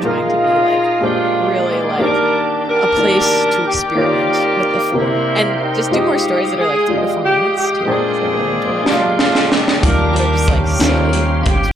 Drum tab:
HH |------------|------------|------------|------------|
SD |------------|------------|------------|------------|
BD |------------|------------|------------|------------|

HH |------------|x-x-x-x-x-x-|
SD |------o-oooo|------o-----|
BD |------------|o---o-----o-|